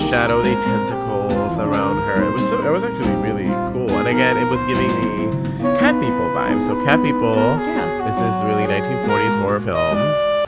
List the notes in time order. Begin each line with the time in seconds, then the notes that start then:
Already playing: C2 C3 G4
0.00 A#3 D#4 G#4, closed hi-hat
0.22 A#4, kick, closed hi-hat
0.42 A#1 A#2 G#3 C4 D4, kick, cross-stick, closed hi-hat
0.64 G#3 C4 D4, closed hi-hat
0.86 closed hi-hat
0.92 G4
1.08 closed hi-hat
1.29 F2 F3 G#3 C4 D4, kick, cross-stick, closed hi-hat
1.34 F4
1.51 closed hi-hat
1.56 D4
1.71 G#3 C4 D4, cross-stick, closed hi-hat
1.79 A#4
1.94 kick, closed hi-hat
2.15 A#1 A#2 G3 C4 D#4, kick, closed hi-hat
2.20 C5
2.37 G3 C4 D#4, cross-stick, closed hi-hat
2.59 A#4, closed hi-hat
2.80 closed hi-hat
3.02 A#1 A#2 G3 C4 D#4, kick, cross-stick, closed hi-hat
3.06 G4
3.23 closed hi-hat
3.44 G3 C4 D#4 F4, closed hi-hat
3.66 kick, closed hi-hat
3.87 G#1 G#2 F3 B3 D#4 G#4, kick, cross-stick, closed hi-hat
4.09 F3 B3 D#4 A#4, closed hi-hat
4.31 closed hi-hat
4.52 C5, kick, closed hi-hat
4.74 G#1 G#2 F#3 C4 E4, kick, snare
4.88 snare
5.02 high tom
5.17 F#3 C4 E4, mid tom
5.31 mid tom
5.45 floor tom
5.59 C#3 E3 B3 D#4
5.64 C#5
5.79 E3 B3 D#4
5.85 B4
6.03 E3 B3 D#4
6.44 G#2 E3 B3 D#4
6.51 G#4
6.72 B4
6.88 E3 B3 D#4
7.32 B3 D4 F#4 C#5
7.36 A#4
7.58 G#4
7.75 D4 F#4 C#5
8.00 F#4
8.17 F#3 D4 F#4 C#5
8.60 D4 F#4 C#5
8.65 G#4
9.02 A#2 G#3 D4 F#4
9.09 A#4
9.25 G#3 D4 F#4
9.46 G#3 D4 F#4
9.74 D#5
9.90 G#3 D4 F#4
9.94 D5